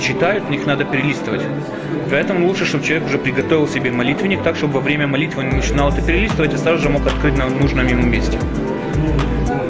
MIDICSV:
0, 0, Header, 1, 7, 480
1, 0, Start_track
1, 0, Key_signature, 0, "minor"
1, 0, Tempo, 526316
1, 1188, Time_signature, 4, 2, 24, 8
1, 8663, End_track
2, 0, Start_track
2, 0, Title_t, "Synth texture"
2, 0, Program_c, 0, 99
2, 0, Note_on_c, 0, 62, 77
2, 0, Note_on_c, 0, 74, 82
2, 4549, Note_off_c, 0, 74, 0
2, 4550, Note_off_c, 0, 62, 0
2, 8663, End_track
3, 0, Start_track
3, 0, Title_t, "Synth drone"
3, 0, Program_c, 1, 95
3, 0, Note_on_c, 1, 48, 74
3, 0, Note_on_c, 1, 57, 66
3, 0, Note_on_c, 1, 62, 68
3, 0, Note_on_c, 1, 67, 83
3, 0, Note_on_c, 1, 71, 68
3, 1150, Note_off_c, 1, 48, 0
3, 1150, Note_off_c, 1, 57, 0
3, 1150, Note_off_c, 1, 67, 0
3, 1168, Note_off_c, 1, 62, 0
3, 1187, Note_on_c, 1, 50, 76
3, 1190, Note_on_c, 1, 60, 70
3, 1191, Note_on_c, 1, 64, 70
3, 1191, Note_on_c, 1, 66, 85
3, 3088, Note_off_c, 1, 50, 0
3, 3090, Note_off_c, 1, 60, 0
3, 3091, Note_off_c, 1, 66, 0
3, 3105, Note_on_c, 1, 57, 70
3, 3105, Note_on_c, 1, 67, 85
3, 3106, Note_on_c, 1, 53, 76
3, 4991, Note_off_c, 1, 71, 0
3, 4993, Note_off_c, 1, 64, 0
3, 5007, Note_off_c, 1, 67, 0
3, 5008, Note_off_c, 1, 53, 0
3, 5008, Note_off_c, 1, 57, 0
3, 5026, Note_on_c, 1, 64, 69
3, 5027, Note_on_c, 1, 48, 79
3, 5027, Note_on_c, 1, 57, 74
3, 5028, Note_on_c, 1, 67, 93
3, 5028, Note_on_c, 1, 71, 75
3, 6928, Note_off_c, 1, 64, 0
3, 6951, Note_on_c, 1, 62, 73
3, 8663, Note_off_c, 1, 48, 0
3, 8663, Note_off_c, 1, 57, 0
3, 8663, Note_off_c, 1, 62, 0
3, 8663, Note_off_c, 1, 67, 0
3, 8663, Note_off_c, 1, 71, 0
3, 8663, End_track
4, 0, Start_track
4, 0, Title_t, "Synth stab"
4, 0, Program_c, 2, 62
4, 0, Note_on_c, 2, 67, 92
4, 92, Note_off_c, 2, 67, 0
4, 108, Note_on_c, 2, 57, 87
4, 116, Note_on_c, 2, 62, 78
4, 125, Note_on_c, 2, 67, 97
4, 438, Note_off_c, 2, 57, 0
4, 442, Note_off_c, 2, 62, 0
4, 447, Note_off_c, 2, 67, 0
4, 449, Note_on_c, 2, 57, 87
4, 468, Note_on_c, 2, 62, 75
4, 484, Note_on_c, 2, 67, 98
4, 1151, Note_off_c, 2, 57, 0
4, 1160, Note_off_c, 2, 62, 0
4, 1168, Note_off_c, 2, 67, 0
4, 1171, Note_on_c, 2, 57, 73
4, 1192, Note_on_c, 2, 62, 69
4, 1210, Note_on_c, 2, 66, 79
4, 1995, Note_off_c, 2, 57, 0
4, 2005, Note_off_c, 2, 62, 0
4, 2013, Note_on_c, 2, 57, 91
4, 2014, Note_off_c, 2, 66, 0
4, 2032, Note_on_c, 2, 62, 88
4, 2051, Note_on_c, 2, 66, 105
4, 2713, Note_off_c, 2, 57, 0
4, 2723, Note_off_c, 2, 62, 0
4, 2732, Note_off_c, 2, 66, 0
4, 2746, Note_on_c, 2, 57, 77
4, 2757, Note_on_c, 2, 62, 69
4, 2766, Note_on_c, 2, 66, 82
4, 3077, Note_off_c, 2, 57, 0
4, 3082, Note_off_c, 2, 62, 0
4, 3087, Note_off_c, 2, 66, 0
4, 3092, Note_on_c, 2, 43, 85
4, 3104, Note_on_c, 2, 59, 84
4, 3115, Note_on_c, 2, 64, 80
4, 3128, Note_on_c, 2, 69, 93
4, 3916, Note_off_c, 2, 43, 0
4, 3921, Note_off_c, 2, 59, 0
4, 3927, Note_off_c, 2, 64, 0
4, 3933, Note_off_c, 2, 69, 0
4, 3945, Note_on_c, 2, 43, 95
4, 3951, Note_on_c, 2, 59, 82
4, 3957, Note_on_c, 2, 64, 80
4, 3963, Note_on_c, 2, 69, 96
4, 4276, Note_off_c, 2, 43, 0
4, 4279, Note_off_c, 2, 59, 0
4, 4282, Note_off_c, 2, 64, 0
4, 4286, Note_off_c, 2, 69, 0
4, 5010, Note_on_c, 2, 57, 78
4, 5028, Note_on_c, 2, 62, 68
4, 5045, Note_on_c, 2, 67, 86
4, 5834, Note_off_c, 2, 57, 0
4, 5843, Note_off_c, 2, 62, 0
4, 5852, Note_off_c, 2, 67, 0
4, 5853, Note_on_c, 2, 57, 94
4, 5869, Note_on_c, 2, 62, 94
4, 5887, Note_on_c, 2, 67, 110
4, 6553, Note_off_c, 2, 57, 0
4, 6561, Note_off_c, 2, 62, 0
4, 6570, Note_off_c, 2, 67, 0
4, 6583, Note_on_c, 2, 57, 78
4, 6592, Note_on_c, 2, 62, 71
4, 6602, Note_on_c, 2, 67, 89
4, 6916, Note_off_c, 2, 57, 0
4, 6920, Note_off_c, 2, 62, 0
4, 6925, Note_off_c, 2, 67, 0
4, 6928, Note_on_c, 2, 57, 92
4, 6947, Note_on_c, 2, 62, 81
4, 6965, Note_on_c, 2, 67, 105
4, 7753, Note_off_c, 2, 57, 0
4, 7763, Note_off_c, 2, 62, 0
4, 7772, Note_off_c, 2, 67, 0
4, 7785, Note_on_c, 2, 57, 94
4, 7792, Note_on_c, 2, 62, 86
4, 7802, Note_on_c, 2, 67, 106
4, 8116, Note_off_c, 2, 57, 0
4, 8120, Note_off_c, 2, 62, 0
4, 8125, Note_off_c, 2, 67, 0
4, 8131, Note_on_c, 2, 57, 92
4, 8148, Note_on_c, 2, 62, 86
4, 8166, Note_on_c, 2, 67, 101
4, 8663, Note_off_c, 2, 57, 0
4, 8663, Note_off_c, 2, 62, 0
4, 8663, Note_off_c, 2, 67, 0
4, 8663, End_track
5, 0, Start_track
5, 0, Title_t, "Kalimba"
5, 0, Program_c, 3, 108
5, 0, Note_on_c, 3, 60, 64
5, 109, Note_off_c, 3, 60, 0
5, 714, Note_on_c, 3, 55, 74
5, 830, Note_off_c, 3, 55, 0
5, 953, Note_on_c, 3, 64, 67
5, 1063, Note_off_c, 3, 64, 0
5, 1076, Note_on_c, 3, 55, 68
5, 1189, Note_off_c, 3, 55, 0
5, 1910, Note_on_c, 3, 54, 90
5, 2028, Note_off_c, 3, 54, 0
5, 2032, Note_on_c, 3, 60, 87
5, 2098, Note_off_c, 3, 60, 0
5, 2275, Note_on_c, 3, 54, 66
5, 2378, Note_off_c, 3, 54, 0
5, 2393, Note_on_c, 3, 60, 70
5, 2510, Note_off_c, 3, 60, 0
5, 2995, Note_on_c, 3, 54, 74
5, 3103, Note_off_c, 3, 54, 0
5, 3108, Note_on_c, 3, 64, 88
5, 3337, Note_off_c, 3, 64, 0
5, 3348, Note_on_c, 3, 55, 64
5, 3576, Note_off_c, 3, 55, 0
5, 3588, Note_on_c, 3, 59, 67
5, 3707, Note_off_c, 3, 59, 0
5, 3716, Note_on_c, 3, 55, 69
5, 3823, Note_off_c, 3, 55, 0
5, 3829, Note_on_c, 3, 62, 63
5, 3948, Note_off_c, 3, 62, 0
5, 4305, Note_on_c, 3, 55, 71
5, 4426, Note_off_c, 3, 55, 0
5, 5747, Note_on_c, 3, 55, 99
5, 5866, Note_off_c, 3, 55, 0
5, 5875, Note_on_c, 3, 60, 93
5, 5940, Note_off_c, 3, 60, 0
5, 6113, Note_on_c, 3, 55, 72
5, 6216, Note_off_c, 3, 55, 0
5, 6227, Note_on_c, 3, 60, 69
5, 6347, Note_off_c, 3, 60, 0
5, 6835, Note_on_c, 3, 55, 78
5, 6943, Note_off_c, 3, 55, 0
5, 6948, Note_on_c, 3, 64, 96
5, 7176, Note_off_c, 3, 64, 0
5, 7188, Note_on_c, 3, 55, 77
5, 7417, Note_off_c, 3, 55, 0
5, 7428, Note_on_c, 3, 59, 83
5, 7547, Note_off_c, 3, 59, 0
5, 7555, Note_on_c, 3, 55, 73
5, 7663, Note_off_c, 3, 55, 0
5, 7669, Note_on_c, 3, 60, 76
5, 7788, Note_off_c, 3, 60, 0
5, 8390, Note_on_c, 3, 55, 79
5, 8508, Note_off_c, 3, 55, 0
5, 8631, Note_on_c, 3, 64, 76
5, 8663, Note_off_c, 3, 64, 0
5, 8663, End_track
6, 0, Start_track
6, 0, Title_t, "Sub bass"
6, 0, Program_c, 4, 38
6, 5027, Note_on_c, 4, 33, 92
6, 5694, Note_off_c, 4, 33, 0
6, 6230, Note_on_c, 4, 28, 100
6, 6318, Note_off_c, 4, 28, 0
6, 6357, Note_on_c, 4, 33, 74
6, 6776, Note_off_c, 4, 33, 0
6, 6948, Note_on_c, 4, 33, 97
6, 7614, Note_off_c, 4, 33, 0
6, 8149, Note_on_c, 4, 33, 95
6, 8663, Note_off_c, 4, 33, 0
6, 8663, End_track
7, 0, Start_track
7, 0, Title_t, "Drums"
7, 119, Note_on_c, 9, 82, 42
7, 210, Note_off_c, 9, 82, 0
7, 235, Note_on_c, 9, 82, 29
7, 326, Note_off_c, 9, 82, 0
7, 473, Note_on_c, 9, 82, 72
7, 564, Note_off_c, 9, 82, 0
7, 600, Note_on_c, 9, 82, 38
7, 691, Note_off_c, 9, 82, 0
7, 714, Note_on_c, 9, 82, 30
7, 806, Note_off_c, 9, 82, 0
7, 955, Note_on_c, 9, 82, 66
7, 1046, Note_off_c, 9, 82, 0
7, 1078, Note_on_c, 9, 82, 42
7, 1169, Note_off_c, 9, 82, 0
7, 1194, Note_on_c, 9, 82, 30
7, 1285, Note_off_c, 9, 82, 0
7, 1431, Note_on_c, 9, 82, 73
7, 1522, Note_off_c, 9, 82, 0
7, 1556, Note_on_c, 9, 82, 42
7, 1647, Note_off_c, 9, 82, 0
7, 1670, Note_on_c, 9, 82, 30
7, 1761, Note_off_c, 9, 82, 0
7, 1909, Note_on_c, 9, 82, 75
7, 2000, Note_off_c, 9, 82, 0
7, 2035, Note_on_c, 9, 82, 43
7, 2126, Note_off_c, 9, 82, 0
7, 2152, Note_on_c, 9, 82, 31
7, 2243, Note_off_c, 9, 82, 0
7, 2390, Note_on_c, 9, 82, 75
7, 2482, Note_off_c, 9, 82, 0
7, 2516, Note_on_c, 9, 82, 42
7, 2607, Note_off_c, 9, 82, 0
7, 2629, Note_on_c, 9, 82, 29
7, 2720, Note_off_c, 9, 82, 0
7, 2869, Note_on_c, 9, 82, 74
7, 2961, Note_off_c, 9, 82, 0
7, 2994, Note_on_c, 9, 82, 43
7, 3086, Note_off_c, 9, 82, 0
7, 3109, Note_on_c, 9, 82, 29
7, 3200, Note_off_c, 9, 82, 0
7, 3351, Note_on_c, 9, 82, 74
7, 3443, Note_off_c, 9, 82, 0
7, 3473, Note_on_c, 9, 82, 42
7, 3565, Note_off_c, 9, 82, 0
7, 3589, Note_on_c, 9, 82, 31
7, 3681, Note_off_c, 9, 82, 0
7, 3830, Note_on_c, 9, 82, 67
7, 3921, Note_off_c, 9, 82, 0
7, 3954, Note_on_c, 9, 82, 43
7, 4045, Note_off_c, 9, 82, 0
7, 4069, Note_on_c, 9, 82, 30
7, 4160, Note_off_c, 9, 82, 0
7, 4311, Note_on_c, 9, 82, 68
7, 4402, Note_off_c, 9, 82, 0
7, 4436, Note_on_c, 9, 82, 42
7, 4527, Note_off_c, 9, 82, 0
7, 5028, Note_on_c, 9, 36, 114
7, 5033, Note_on_c, 9, 82, 31
7, 5119, Note_off_c, 9, 36, 0
7, 5124, Note_off_c, 9, 82, 0
7, 5271, Note_on_c, 9, 82, 86
7, 5363, Note_off_c, 9, 82, 0
7, 5392, Note_on_c, 9, 64, 61
7, 5395, Note_on_c, 9, 82, 43
7, 5483, Note_off_c, 9, 64, 0
7, 5486, Note_off_c, 9, 82, 0
7, 5511, Note_on_c, 9, 82, 32
7, 5602, Note_off_c, 9, 82, 0
7, 5747, Note_on_c, 9, 39, 75
7, 5747, Note_on_c, 9, 64, 84
7, 5748, Note_on_c, 9, 36, 106
7, 5750, Note_on_c, 9, 82, 78
7, 5838, Note_off_c, 9, 39, 0
7, 5838, Note_off_c, 9, 64, 0
7, 5839, Note_off_c, 9, 36, 0
7, 5841, Note_off_c, 9, 82, 0
7, 5876, Note_on_c, 9, 82, 45
7, 5967, Note_off_c, 9, 82, 0
7, 5990, Note_on_c, 9, 82, 33
7, 6081, Note_off_c, 9, 82, 0
7, 6225, Note_on_c, 9, 64, 78
7, 6228, Note_on_c, 9, 82, 79
7, 6316, Note_off_c, 9, 64, 0
7, 6319, Note_off_c, 9, 82, 0
7, 6355, Note_on_c, 9, 82, 47
7, 6446, Note_off_c, 9, 82, 0
7, 6468, Note_on_c, 9, 39, 78
7, 6472, Note_on_c, 9, 82, 32
7, 6559, Note_off_c, 9, 39, 0
7, 6563, Note_off_c, 9, 82, 0
7, 6711, Note_on_c, 9, 82, 75
7, 6802, Note_off_c, 9, 82, 0
7, 6836, Note_on_c, 9, 82, 45
7, 6927, Note_off_c, 9, 82, 0
7, 6949, Note_on_c, 9, 36, 117
7, 6951, Note_on_c, 9, 82, 35
7, 7040, Note_off_c, 9, 36, 0
7, 7042, Note_off_c, 9, 82, 0
7, 7191, Note_on_c, 9, 82, 85
7, 7282, Note_off_c, 9, 82, 0
7, 7313, Note_on_c, 9, 64, 61
7, 7316, Note_on_c, 9, 82, 46
7, 7404, Note_off_c, 9, 64, 0
7, 7407, Note_off_c, 9, 82, 0
7, 7430, Note_on_c, 9, 82, 32
7, 7521, Note_off_c, 9, 82, 0
7, 7664, Note_on_c, 9, 64, 75
7, 7668, Note_on_c, 9, 82, 78
7, 7669, Note_on_c, 9, 36, 105
7, 7756, Note_off_c, 9, 64, 0
7, 7759, Note_off_c, 9, 82, 0
7, 7760, Note_off_c, 9, 36, 0
7, 7794, Note_on_c, 9, 82, 47
7, 7885, Note_off_c, 9, 82, 0
7, 7909, Note_on_c, 9, 82, 34
7, 8000, Note_off_c, 9, 82, 0
7, 8148, Note_on_c, 9, 36, 101
7, 8150, Note_on_c, 9, 82, 80
7, 8240, Note_off_c, 9, 36, 0
7, 8241, Note_off_c, 9, 82, 0
7, 8274, Note_on_c, 9, 36, 67
7, 8275, Note_on_c, 9, 82, 47
7, 8365, Note_off_c, 9, 36, 0
7, 8366, Note_off_c, 9, 82, 0
7, 8388, Note_on_c, 9, 39, 84
7, 8391, Note_on_c, 9, 82, 33
7, 8479, Note_off_c, 9, 39, 0
7, 8482, Note_off_c, 9, 82, 0
7, 8629, Note_on_c, 9, 82, 83
7, 8663, Note_off_c, 9, 82, 0
7, 8663, End_track
0, 0, End_of_file